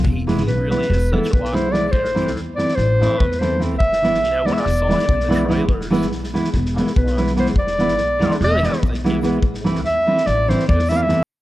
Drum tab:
SD |--ooo-ooo--o-oo-o-|-oooo-ooo-o--oo-o-|-oooo-ooo-oo-oo-o-|-ooooooooooo-ooooo|
BD |o-----------o-----|o-----------o-----|o-----------o-----|o-------o---o-----|

SD |-oooo-ooo-oo-oo-o-|-oooo--oo-oo-oo-o-|
BD |o-----------o-----|o-----------o-----|